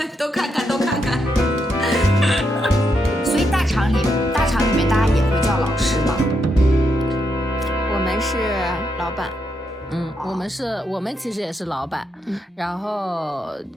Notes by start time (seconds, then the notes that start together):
0.36 snare
0.58 snare
0.69 snare
0.80 snare
0.92 mid tom
1.02 C2 C3 G3 B3 E4, kick, ride
1.25 E3 B3 C4 G4
1.35 D2 C3 G3 B3 C4 E4 B4, kick, snare, hi-hat pedal, ride
1.58 ride
1.70 E2 C3 G3 B3 E4 G4 D5, kick, ride
1.92 G3 E4 B4 C5, snare, ride
2.03 G2 C3 G3 B3 E4, hi-hat pedal
2.15 snare
2.26 G3 C4 E4 B4, snare
2.36 A#2 F3 G#3 C4 D4 G#4, kick, ride
2.60 F3 C4 D4 G#4
2.70 G#2 A#2 G#3 C4 D4, kick, snare, hi-hat pedal, ride
2.92 G#3 D4 F4 A#4, kick
3.04 F2 A#2 G#3 C4 D4, kick, ride
3.25 G#3 C4 D4 F4, muted upright bass stroke
3.37 D2 A#2 G#3 C4 D4, kick, snare, hi-hat pedal, ride
3.59 ride
3.70 C2 C3 G3 B3 E4, kick, ride
3.93 E3 B3 C4 G4
4.04 B1 C3 G3 B3 C4 E4 B4, kick, snare, hi-hat pedal, ride
4.26 muted upright bass stroke
4.37 E1 C3 G3 B3 E4 G4 D5, kick, ride
4.41 E4
4.59 G3 E4 B4 C5, snare, ride
4.72 G1 C3 G3 B3 D4 E4, hi-hat pedal
4.94 G3 C4 E4 B4, ride
5.06 C2 C3 F3 G3 B3 D4 E4 A4, kick, ride
5.29 G3 C4 E4 B4
5.43 G#1 C3 G3 B3 E4, kick, snare, hi-hat pedal, ride
5.64 G3 E4 B4 C5, ride
5.80 A1 C3 G3 B3 E4, snare
5.92 snare
6.05 snare
6.17 B1 C3 G3 B3 D4 E4, floor tom, hi-hat pedal
6.30 floor tom
6.43 floor tom
6.51 C3
6.56 C2 B2 C3 G3 D4 E4 B4 C5, kick, crash
6.71 E4
6.82 cymbal swell